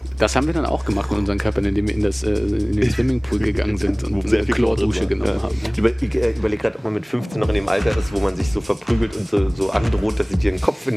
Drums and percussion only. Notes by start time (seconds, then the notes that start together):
0.07 shaker
0.18 shaker
0.42 shaker
0.55 shaker
0.66 shaker
0.79 shaker
0.90 shaker
1.03 shaker
1.15 shaker
1.39 shaker
1.52 shaker
1.63 shaker
1.87 shaker
2.00 shaker
2.11 shaker
2.24 shaker
2.36 shaker
2.48 shaker
2.60 shaker
2.73 shaker
2.84 shaker
2.97 shaker
3.08 shaker
3.32 shaker
3.45 shaker
3.56 shaker
3.81 shaker
3.94 shaker
4.05 shaker
4.29 shaker
4.42 shaker
4.53 shaker
4.66 shaker
4.78 shaker
4.90 shaker
5.02 shaker
5.26 shaker
5.39 shaker
5.50 shaker
5.74 shaker
5.87 shaker
5.98 shaker
6.11 shaker
6.23 shaker
6.36 shaker
7.19 high tom
7.32 mid tom
7.43 kick, closed hi-hat, mid tom, crash, shaker
7.56 closed hi-hat, shaker
7.67 open hi-hat, shaker
7.80 clap, closed hi-hat, mid tom, shaker
7.92 kick, clap, closed hi-hat, shaker
8.04 closed hi-hat
8.16 open hi-hat, shaker
8.29 closed hi-hat, shaker
8.40 kick, closed hi-hat, mid tom, shaker
8.53 shaker
8.64 open hi-hat, shaker
8.77 closed hi-hat, shaker
8.88 kick, clap, closed hi-hat, shaker
9.02 shaker
9.13 open hi-hat, shaker
9.26 closed hi-hat, shaker
9.37 kick, closed hi-hat, mid tom, shaker
9.50 closed hi-hat, shaker
9.61 open hi-hat, shaker
9.74 clap, closed hi-hat, mid tom, shaker
9.85 kick, clap, closed hi-hat, shaker
9.98 closed hi-hat
10.09 open hi-hat, shaker
10.22 closed hi-hat, shaker
10.34 kick, closed hi-hat, shaker
10.47 shaker
10.58 open hi-hat, shaker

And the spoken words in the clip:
Das haben wir dann auch gemacht mit unseren Körpern, indem wir in, das, äh, in den Swimmingpool gegangen sind Wo und sehr eine Chlordusche genommen Ja. haben. Ich über- ich, äh, überlege gerade, ob man mit 15 noch in dem Alter ist, wo man sich so verprügelt und so, so androht, dass ich dir den Kopf in